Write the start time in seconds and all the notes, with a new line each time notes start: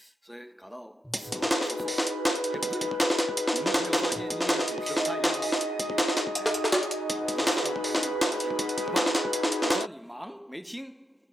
1.14 D#4 F#4 G#4 B4, kick, closed hi-hat
1.32 kick, closed hi-hat
1.42 snare
1.51 snare, closed hi-hat
1.61 snare
1.70 closed hi-hat
1.80 kick
1.88 open hi-hat
1.98 snare
2.07 closed hi-hat
2.25 snare, closed hi-hat
2.35 closed hi-hat
2.44 closed hi-hat
2.54 kick
2.63 kick, closed hi-hat
2.73 closed hi-hat
2.81 kick, closed hi-hat
2.91 kick
3.00 snare, closed hi-hat
3.10 snare
3.19 snare, closed hi-hat
3.29 kick
3.37 closed hi-hat
3.48 snare
3.56 closed hi-hat
3.66 snare
3.74 snare, closed hi-hat
3.85 closed hi-hat
3.93 snare, closed hi-hat
4.03 snare
4.12 D#5, kick, closed hi-hat
4.30 kick, closed hi-hat
4.41 snare
4.49 snare, closed hi-hat
4.59 snare
4.68 closed hi-hat
4.78 kick
4.86 open hi-hat
4.97 snare
5.05 closed hi-hat
5.24 snare, closed hi-hat
5.34 closed hi-hat
5.42 open hi-hat
5.52 snare
5.61 closed hi-hat
5.79 kick, closed hi-hat
5.90 kick
5.98 snare, closed hi-hat
6.08 snare
6.17 snare, closed hi-hat
6.27 kick
6.35 closed hi-hat
6.46 snare
6.54 closed hi-hat
6.64 snare
6.72 snare, closed hi-hat
6.83 closed hi-hat
6.91 closed hi-hat
7.10 B4, kick, closed hi-hat
7.28 kick, closed hi-hat
7.38 snare
7.47 snare, closed hi-hat
7.57 snare
7.66 closed hi-hat
7.76 kick
7.84 open hi-hat
7.95 snare
8.03 closed hi-hat
8.21 snare, closed hi-hat
8.32 closed hi-hat
8.40 closed hi-hat
8.50 kick
8.59 kick, closed hi-hat
8.69 closed hi-hat
8.78 kick, closed hi-hat
8.88 kick
8.96 snare, closed hi-hat
9.06 snare
9.15 snare, closed hi-hat
9.25 kick
9.33 closed hi-hat
9.43 snare
9.52 closed hi-hat
9.62 snare
9.70 snare, closed hi-hat
9.81 closed hi-hat